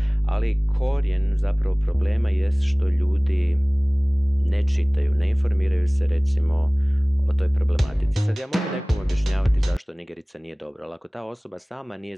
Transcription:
0.00 1.90 G#1 medium
1.94 7.76 C#2 medium
7.79 8.12 G#1 loud
7.79 kick loud
7.79 closed hi-hat medium
8.16 8.33 G#2 medium
8.16 closed hi-hat medium
8.36 closed hi-hat soft
8.53 snare loud
8.53 closed hi-hat medium
8.89 9.77 G#1 medium
8.89 kick loud
8.89 closed hi-hat medium
9.09 closed hi-hat soft
9.26 closed hi-hat medium
9.46 kick loud
9.63 closed hi-hat medium

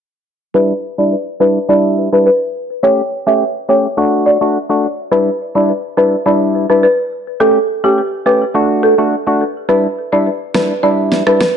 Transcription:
0.54 0.73 G3 medium
0.54 0.73 D4 medium
0.54 0.73 E4 loud
0.54 0.79 B4 medium
0.98 1.15 G3 medium
0.98 1.15 D4 medium
0.98 1.15 E4 medium
0.98 1.10 D5 medium
1.40 1.58 G3 medium
1.40 1.59 D4 medium
1.40 1.59 E4 medium
1.40 1.53 B4 medium
1.69 2.09 G3 medium
1.69 2.09 D4 medium
1.69 2.09 E4 loud
1.69 1.82 D5 medium
2.12 2.29 G3 medium
2.12 2.30 D4 medium
2.12 2.30 E4 medium
2.12 2.24 B4 medium
2.26 2.67 B4 medium
2.83 3.01 A3 medium
2.83 3.01 C#4 medium
2.83 3.02 G4 loud
2.83 3.08 C#5 loud
3.27 3.44 A3 medium
3.27 3.44 C#4 medium
3.27 3.44 G4 medium
3.27 3.38 E5 medium
3.69 3.87 A3 medium
3.69 3.87 C#4 medium
3.69 3.87 G4 medium
3.69 3.82 C#5 medium
3.97 4.37 A3 medium
3.97 4.37 D4 medium
3.97 4.38 F#4 loud
4.26 4.39 D5 medium
4.41 4.58 A3 medium
4.41 4.58 D4 medium
4.41 4.58 F#4 medium
4.69 4.86 A3 medium
4.69 4.87 D4 medium
4.69 4.87 F#4 medium
5.11 5.30 G3 medium
5.11 5.30 D4 medium
5.11 5.30 E4 loud
5.11 5.36 B4 medium
5.55 5.72 G3 medium
5.55 5.72 D4 medium
5.55 5.72 E4 medium
5.55 5.67 D5 medium
5.97 6.16 G3 medium
5.97 6.16 D4 medium
5.97 6.16 E4 medium
5.97 6.10 B4 medium
6.26 6.66 G3 medium
6.26 6.66 D4 medium
6.26 6.66 E4 loud
6.26 6.39 D5 medium
6.69 6.87 G3 medium
6.69 6.87 D4 medium
6.69 6.87 E4 medium
6.69 6.81 B4 medium
6.83 7.24 B4 medium
7.40 7.58 A3 medium
7.40 7.59 C#4 medium
7.40 7.59 G4 loud
7.40 7.65 A4 loud
7.84 8.01 A3 medium
7.84 8.01 C#4 medium
7.84 7.95 G4 medium
7.84 8.01 G4 medium
8.26 8.44 A3 medium
8.26 8.44 C#4 medium
8.26 8.44 G4 medium
8.26 8.39 B4 medium
8.54 8.95 A3 medium
8.54 8.95 D4 medium
8.54 8.95 F#4 loud
8.83 8.96 A4 medium
8.98 9.15 A3 medium
8.98 9.15 D4 medium
8.98 9.15 F#4 medium
9.27 9.44 A3 medium
9.27 9.44 D4 medium
9.27 9.44 F#4 medium
9.69 9.87 G3 medium
9.69 9.87 D4 medium
9.69 9.87 E4 medium
9.69 9.93 B4 medium
10.12 10.29 G3 medium
10.12 10.30 D4 medium
10.12 10.30 E4 medium
10.12 10.24 D5 medium
10.54 10.73 G3 medium
10.54 10.73 D4 medium
10.54 10.73 E4 medium
10.54 10.68 B4 medium
10.54 cross-stick medium
10.54 snare loud
10.83 11.23 G3 medium
10.83 11.23 D4 medium
10.83 11.23 E4 loud
10.83 10.96 D5 medium
11.12 snare medium
11.27 11.44 G3 medium
11.27 11.44 D4 medium
11.27 11.44 E4 medium
11.27 11.38 B4 medium
11.27 cross-stick medium
11.40 11.57 B4 medium
11.40 cross-stick medium
11.40 snare loud

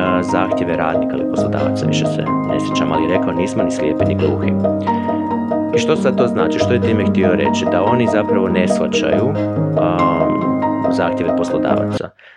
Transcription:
0.00 1.35 G#2 medium
0.00 1.41 D#3 soft
0.00 0.06 C4 soft
0.00 1.40 C#4 soft
0.00 0.28 D#4 soft
0.00 0.74 C5 soft
0.00 0.51 D#5 medium
0.00 0.06 C6 medium
0.06 0.41 C4 soft
0.06 0.41 C6 medium
0.28 0.64 D#4 soft
0.28 0.64 A#5 soft
0.51 0.87 C4 soft
0.51 0.86 D#5 medium
0.74 1.08 C5 soft
0.94 1.30 C4 soft
0.94 1.30 D#5 medium
1.18 1.52 D#4 soft
1.18 1.53 C5 soft
1.37 3.96 G#2 medium
1.37 1.74 D#5 medium
1.60 1.96 C4 soft
1.60 1.95 C5 medium
1.82 2.17 D#3 soft
1.82 2.04 A#3 soft
2.04 2.40 D#4 soft
2.04 2.39 D#5 medium
2.26 2.61 C4 soft
2.26 2.61 C6 medium
2.48 2.83 D#4 soft
2.48 2.84 D#5 medium
2.71 3.06 C4 soft
2.71 3.05 C6 medium
2.94 3.28 D#4 soft
2.94 3.28 A#5 medium
3.15 3.49 C4 medium
3.15 3.49 D#5 medium
3.36 3.71 C5 medium
3.58 3.92 C4 medium
3.58 3.93 D#5 medium
3.78 4.00 D#4 medium
3.78 4.00 C5 medium
4.00 6.55 G2 medium
4.00 4.35 D#5 medium
4.21 4.56 D#4 soft
4.21 4.56 A#4 medium
4.42 4.77 G3 medium
4.42 4.64 C#4 soft
4.64 4.99 D#4 medium
4.64 4.99 D#5 medium
4.87 5.21 A#3 medium
4.87 5.21 A#5 medium
5.08 5.43 D#4 medium
5.08 5.43 D#5 medium
5.30 5.65 A#3 medium
5.30 5.65 A#5 medium
5.51 5.86 D#4 medium
5.51 5.86 D#5 medium
5.73 6.08 A#3 medium
5.73 6.08 A#4 medium
5.95 6.29 G3 medium
6.18 6.51 A#3 medium
6.18 6.52 D#5 medium
6.38 6.73 D#4 medium
6.38 6.73 A#4 medium
6.60 9.10 G2 medium
6.60 6.94 D#5 medium
6.82 7.16 A#3 medium
6.82 7.16 A#4 medium
7.02 7.36 G3 medium
7.02 7.23 G#3 soft
7.23 7.57 D#4 medium
7.23 7.57 D#5 medium
7.45 7.79 A#3 medium
7.45 7.78 A#5 medium
7.66 7.99 D#4 medium
7.66 7.99 D#5 medium
7.86 8.20 A#3 medium
7.86 8.20 A#5 medium
8.07 8.41 D#4 medium
8.07 8.41 D#5 medium
8.29 8.62 A#3 medium
8.29 8.62 A#4 medium
8.50 8.84 G3 medium
8.70 9.04 A#3 medium
8.70 9.04 D#5 medium
8.93 9.14 D#4 medium
8.93 9.14 A#4 medium
9.12 11.67 G#2 medium
9.12 9.47 D#5 medium
9.35 9.69 D#4 medium
9.35 9.69 C5 medium
9.56 9.90 D#3 medium
9.56 9.77 C#4 medium
9.77 10.12 D#4 medium
9.77 10.11 D#5 medium
9.98 10.33 C4 medium
9.98 10.34 C6 medium
10.20 10.55 D#4 medium
10.20 10.55 D#5 medium
10.41 10.77 C4 medium
10.41 10.77 C6 medium
10.62 10.98 D#4 medium
10.62 10.98 A#5 medium
10.84 11.19 C4 medium
10.84 11.19 D#5 medium
11.07 11.42 C5 medium
11.28 11.63 C4 medium
11.28 11.63 D#5 medium
11.50 11.84 D#4 medium
11.50 11.84 C5 medium
11.70 11.97 G#2 medium
11.70 11.97 D#5 medium
11.93 11.97 C4 medium
11.93 11.97 C5 medium

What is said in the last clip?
zahtjeve radnika ili poslodavaca, više se ne sjećam, ali rekao nismo ni slijepi ni gluhi. I što sad to znači? Što je time htio reći? Da oni zapravo ne shvaćaju zahtjeve poslodavaca